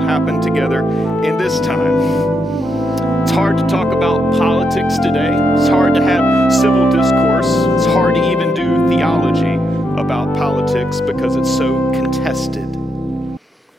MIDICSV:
0, 0, Header, 1, 6, 480
1, 0, Start_track
1, 0, Key_signature, 0, "major"
1, 0, Tempo, 784314
1, 881, Time_signature, 6, 3, 24, 8
1, 2808, Tempo, 802139
1, 5208, Tempo, 835655
1, 6168, Tempo, 870827
1, 7878, End_track
2, 0, Start_track
2, 0, Title_t, "Cornet"
2, 0, Program_c, 0, 56
2, 0, Note_on_c, 0, 64, 52
2, 161, Note_on_c, 0, 65, 50
2, 170, Note_off_c, 0, 64, 0
2, 408, Note_on_c, 0, 67, 48
2, 417, Note_off_c, 0, 65, 0
2, 639, Note_off_c, 0, 67, 0
2, 642, Note_on_c, 0, 69, 51
2, 879, Note_on_c, 0, 71, 59
2, 888, Note_off_c, 0, 69, 0
2, 1433, Note_off_c, 0, 71, 0
2, 1599, Note_on_c, 0, 64, 62
2, 2304, Note_off_c, 0, 64, 0
2, 2329, Note_on_c, 0, 72, 66
2, 2563, Note_off_c, 0, 72, 0
2, 2582, Note_on_c, 0, 72, 65
2, 2813, Note_on_c, 0, 79, 65
2, 2822, Note_off_c, 0, 72, 0
2, 3044, Note_on_c, 0, 77, 60
2, 3053, Note_off_c, 0, 79, 0
2, 3753, Note_off_c, 0, 77, 0
2, 3757, Note_on_c, 0, 76, 69
2, 4001, Note_on_c, 0, 74, 64
2, 4010, Note_off_c, 0, 76, 0
2, 4233, Note_off_c, 0, 74, 0
2, 4236, Note_on_c, 0, 76, 68
2, 4487, Note_on_c, 0, 72, 70
2, 4496, Note_off_c, 0, 76, 0
2, 5192, Note_off_c, 0, 72, 0
2, 5196, Note_on_c, 0, 65, 61
2, 5744, Note_off_c, 0, 65, 0
2, 5919, Note_on_c, 0, 67, 50
2, 6165, Note_on_c, 0, 69, 49
2, 6173, Note_off_c, 0, 67, 0
2, 6405, Note_on_c, 0, 71, 45
2, 6413, Note_off_c, 0, 69, 0
2, 6646, Note_off_c, 0, 71, 0
2, 6649, Note_on_c, 0, 72, 48
2, 7351, Note_off_c, 0, 72, 0
2, 7878, End_track
3, 0, Start_track
3, 0, Title_t, "Euphonium"
3, 0, Program_c, 1, 58
3, 0, Note_on_c, 1, 60, 40
3, 162, Note_on_c, 1, 57, 47
3, 171, Note_off_c, 1, 60, 0
3, 876, Note_off_c, 1, 57, 0
3, 880, Note_on_c, 1, 59, 45
3, 1118, Note_on_c, 1, 60, 45
3, 1127, Note_off_c, 1, 59, 0
3, 1353, Note_on_c, 1, 62, 45
3, 1362, Note_off_c, 1, 60, 0
3, 1586, Note_on_c, 1, 60, 51
3, 1595, Note_off_c, 1, 62, 0
3, 1837, Note_on_c, 1, 59, 45
3, 1846, Note_off_c, 1, 60, 0
3, 2078, Note_on_c, 1, 60, 52
3, 2088, Note_off_c, 1, 59, 0
3, 2315, Note_off_c, 1, 60, 0
3, 2319, Note_on_c, 1, 57, 56
3, 2868, Note_off_c, 1, 57, 0
3, 3034, Note_on_c, 1, 62, 67
3, 3755, Note_on_c, 1, 60, 57
3, 3764, Note_off_c, 1, 62, 0
3, 4484, Note_on_c, 1, 55, 53
3, 4493, Note_off_c, 1, 60, 0
3, 4727, Note_on_c, 1, 57, 50
3, 4735, Note_off_c, 1, 55, 0
3, 4960, Note_on_c, 1, 55, 50
3, 4969, Note_off_c, 1, 57, 0
3, 5200, Note_off_c, 1, 55, 0
3, 5204, Note_on_c, 1, 60, 53
3, 5442, Note_on_c, 1, 62, 50
3, 5450, Note_off_c, 1, 60, 0
3, 5683, Note_on_c, 1, 60, 43
3, 5692, Note_off_c, 1, 62, 0
3, 5919, Note_on_c, 1, 59, 51
3, 5928, Note_off_c, 1, 60, 0
3, 6640, Note_off_c, 1, 59, 0
3, 6643, Note_on_c, 1, 60, 44
3, 7704, Note_off_c, 1, 60, 0
3, 7878, End_track
4, 0, Start_track
4, 0, Title_t, "Flugelhorn"
4, 0, Program_c, 2, 56
4, 0, Note_on_c, 2, 60, 39
4, 693, Note_off_c, 2, 60, 0
4, 869, Note_on_c, 2, 62, 44
4, 1598, Note_on_c, 2, 60, 48
4, 1607, Note_off_c, 2, 62, 0
4, 2310, Note_off_c, 2, 60, 0
4, 2314, Note_on_c, 2, 60, 50
4, 3025, Note_off_c, 2, 60, 0
4, 3039, Note_on_c, 2, 60, 52
4, 3745, Note_off_c, 2, 60, 0
4, 3770, Note_on_c, 2, 60, 50
4, 4478, Note_off_c, 2, 60, 0
4, 4496, Note_on_c, 2, 60, 52
4, 5035, Note_off_c, 2, 60, 0
4, 5208, Note_on_c, 2, 60, 48
4, 5903, Note_off_c, 2, 60, 0
4, 5922, Note_on_c, 2, 59, 43
4, 6631, Note_off_c, 2, 59, 0
4, 6646, Note_on_c, 2, 60, 37
4, 7878, Note_off_c, 2, 60, 0
4, 7878, End_track
5, 0, Start_track
5, 0, Title_t, "Trombone section"
5, 0, Program_c, 3, 61
5, 0, Note_on_c, 3, 52, 38
5, 854, Note_off_c, 3, 52, 0
5, 877, Note_on_c, 3, 52, 42
5, 1493, Note_off_c, 3, 52, 0
5, 1597, Note_on_c, 3, 52, 49
5, 2313, Note_off_c, 3, 52, 0
5, 2322, Note_on_c, 3, 57, 47
5, 3034, Note_off_c, 3, 57, 0
5, 3041, Note_on_c, 3, 57, 52
5, 3747, Note_off_c, 3, 57, 0
5, 3762, Note_on_c, 3, 55, 46
5, 4474, Note_off_c, 3, 55, 0
5, 4485, Note_on_c, 3, 52, 49
5, 5203, Note_on_c, 3, 53, 44
5, 5207, Note_off_c, 3, 52, 0
5, 5556, Note_off_c, 3, 53, 0
5, 5567, Note_on_c, 3, 52, 43
5, 5920, Note_off_c, 3, 52, 0
5, 5927, Note_on_c, 3, 50, 41
5, 6547, Note_off_c, 3, 50, 0
5, 6641, Note_on_c, 3, 52, 35
5, 7877, Note_off_c, 3, 52, 0
5, 7878, End_track
6, 0, Start_track
6, 0, Title_t, "Tuba"
6, 0, Program_c, 4, 58
6, 0, Note_on_c, 4, 33, 38
6, 693, Note_off_c, 4, 33, 0
6, 883, Note_on_c, 4, 32, 42
6, 1603, Note_on_c, 4, 33, 50
6, 1613, Note_off_c, 4, 32, 0
6, 2324, Note_off_c, 4, 33, 0
6, 2328, Note_on_c, 4, 29, 48
6, 3740, Note_off_c, 4, 29, 0
6, 3760, Note_on_c, 4, 36, 52
6, 4493, Note_on_c, 4, 34, 51
6, 4502, Note_off_c, 4, 36, 0
6, 5045, Note_off_c, 4, 34, 0
6, 5209, Note_on_c, 4, 33, 48
6, 5926, Note_on_c, 4, 31, 42
6, 5935, Note_off_c, 4, 33, 0
6, 6646, Note_on_c, 4, 36, 37
6, 6654, Note_off_c, 4, 31, 0
6, 7878, Note_off_c, 4, 36, 0
6, 7878, End_track
0, 0, End_of_file